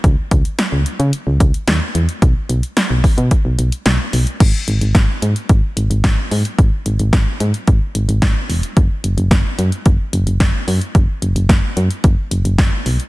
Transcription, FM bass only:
X:1
M:4/4
L:1/16
Q:1/4=110
K:F#dor
V:1 name="FM bass" clef=bass
C,, z C,, z2 C,, z C, z C,, C,, z D,, z E,, z | B,,, z B,,, z2 B,,, z B,, z B,,, B,,, z B,,, z B,,, z | G,,, z G,,, G,,, G,,, z G,, z G,,, z G,,, G,,, G,,, z G,, z | G,,, z G,,, G,,, G,,, z G,, z G,,, z G,,, G,,, G,,, z E,,, z |
F,,, z F,,, F,,, F,,, z F,, z F,,, z F,,, F,,, F,,, z F,, z | F,,, z F,,, F,,, F,,, z F,, z F,,, z F,,, F,,, F,,, z B,,, z |]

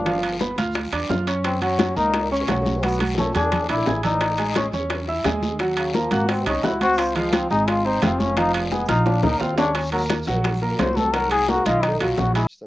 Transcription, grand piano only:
X:1
M:4/4
L:1/8
Q:1/4=173
K:Ebdor
V:1 name="Grand piano"
[F,Ff]2 [=B,=B=b] [Fff']2 [=D=d=d'] [Fff'] [_D_d_d']- | [Ddd'] [G,Gg]2 [B,Bb]2 [Ddd'] [G,Gg]2 | [G,Gg]2 [=A,=A=a] [_A_aa']2 [=D=d=d'] [^G^g^g'] [=E,d=e']- | [=E,=d=e'] [^G,^G^g]2 [^C^c^c']2 [=E=ee'] [G,Gg]2 |
[G,Gg]2 [B,Bb] [Ggg']2 [Eee'] [Ggg'] [Ccc']- | [Ccc'] [F,Ff]2 [A,Aa]2 [Ccc'] [F,Ff]2 | [F,Ff]2 [A,Aa] [Fff']2 [B,Bb] [Fff'] [Ddd'] | z [B,Bb]2 [G,Gg]2 [B,Bb] [G,Gg]2 |
[G,Gg]2 [B,Bb] [E,Ee]2 [G,Gg]2 [A,Aa] |]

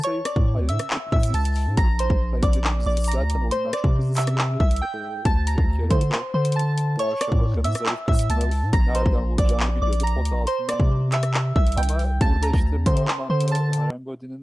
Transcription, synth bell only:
X:1
M:4/4
L:1/8
Q:1/4=138
K:Cmix
V:1 name="Synth bell"
[^c^c'] [dd'] z [ee']2 [ee'] [aa']2 | [bb'] [cc'] z [dd']2 [dd'] [bb']2 | [cc'] [dd'] z [ee']2 [ee'] [gg']2 | [aa'] [bb'] z [cc']2 [cc'] [aa']2 |
[^c^c'] [dd'] z [ee']2 [ee'] [aa']2 | [bb'] [cc'] z [dd']2 [dd'] [bb']2 | [cc'] [dd'] z [ee']2 [ee'] [gg']2 | [aa'] [bb'] z [cc']2 [cc'] [aa']2 |]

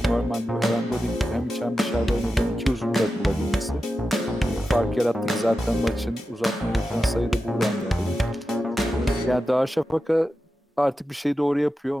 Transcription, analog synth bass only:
X:1
M:4/4
L:1/16
Q:1/4=103
K:Bbdor
V:1 name="Analog synth bass" clef=bass
B,,,2 z B,,2 z B,,,2 E,,2 z3 D,, A,,, =A,,, | B,,,2 z B,,2 z E,,2 z D,, z B,,, z B,,, _G,,, =G,,, | A,,,2 z A,,2 z B,,,2 C,,2 z3 B,,, A,,, =A,,, | B,,,2 z B,,2 z F,,2 B,, z B,, B,, B,,, D,, B,,,2 |
z16 |]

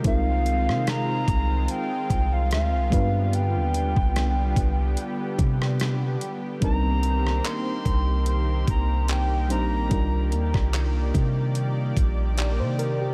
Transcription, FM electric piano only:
X:1
M:4/4
L:1/16
Q:"Swing 16ths" 1/4=73
K:Cm
V:1 name="FM electric piano"
[A,CEFB]12- [A,CEFB]2 [G,=B,DF=B]2- | [G,=B,DF=B]12- [G,B,DFB]2 z2 | [G,CDEB]12- [G,CDEB]2 [G,CDEc]2 | [G,DEFB]12 d c B G |]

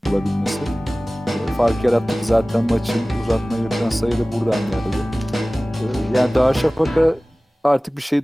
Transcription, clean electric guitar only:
X:1
M:4/4
L:1/16
Q:1/4=148
K:Amix
V:1 name="Clean electric guitar"
[G,,G]2 B,2 D2 B,2 D2 B,2 D2 G2 | [A,,G]2 G,2 C2 G,2 C2 G,2 B, C G2 | [A,,G]2 G,2 C2 G,2 C2 G,2 C2 G2 | [A,,G]2 G,2 C2 G,2 C2 G,2 C2 G2 |
[B,,E,A,DE] z2 [B,,E,A,DE]2 z8 z3 |]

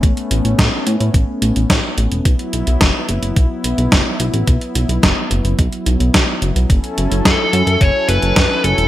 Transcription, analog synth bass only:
X:1
M:4/4
L:1/16
Q:1/4=108
K:Bmix
V:1 name="Analog synth bass" clef=bass
A,,, z A,,, A,,, A,, z A,, A,, A,,, z A,,, A,,, A,, z A,,, E,,, | B,,, z B,,, B,,, F,,, z F,,, F,,, B,,, z B,,, B,,, F,,, z B,,, A,,, | B,,, z B,,, B,,, F,,, z F,,, F,,, B,,, z B,,, B,,, B,,, z F,,, B,,, | F,,, z F,,, F,,, F,, z F,, F,, F,,, z F,,, F,,, F,, z F,,, E,,, |]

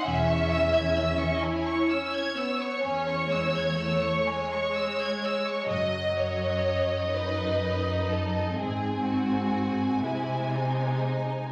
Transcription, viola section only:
X:1
M:12/8
L:1/8
Q:3/8=42
K:C#m
V:1 name="Viola section"
C3 E C B, C G, A, G,3 | F,3 D3 ^B,3 G,3 |]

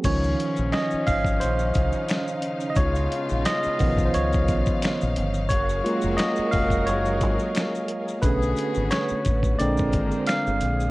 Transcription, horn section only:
X:1
M:4/4
L:1/8
Q:"Swing 16ths" 1/4=88
K:Db
V:1 name="Horn section"
[A,,F,D]6- [A,,F,D] z | [_C,A,F]6- [C,A,F] z | [D,B,G]6- [D,B,G] z | [=D,_CA]3 z [F,=DB]3 z |]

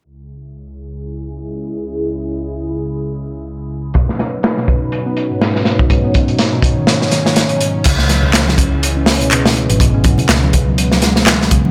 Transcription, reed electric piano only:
X:1
M:4/4
L:1/16
Q:"Swing 16ths" 1/4=123
K:C#m
V:1 name="Reed electric piano" clef=bass
z16 | z16 | B,, z4 B,, z3 B, z G,, G,, z3 | G,, B, z B,, z B,, z D, z2 D, z2 B,, G,, z |
C, z4 C, z3 C z B,, B,, z3 | B,, C z C, z C, z F, z2 G, z3 C, z |]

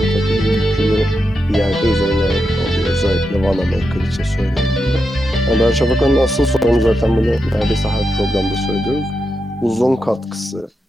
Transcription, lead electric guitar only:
X:1
M:4/4
L:1/8
Q:1/4=158
K:G
V:1 name="Lead electric guitar"
A6 z2 | e B3 A2 A B- | B z6 z | d B c2 d4- |
d6 z2 | g8- | g8 |]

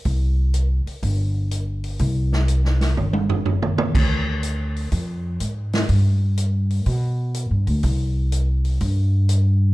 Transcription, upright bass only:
X:1
M:4/4
L:1/8
Q:"Swing" 1/4=123
K:Gdor
V:1 name="Upright bass" clef=bass
C,,3 z G,,,4 | C,,4 G,,,3 z | D,,4 F,,2 _A,,2 | G,,4 =B,,2- (3B,, G,, D,, |
C,,4 G,,4 |]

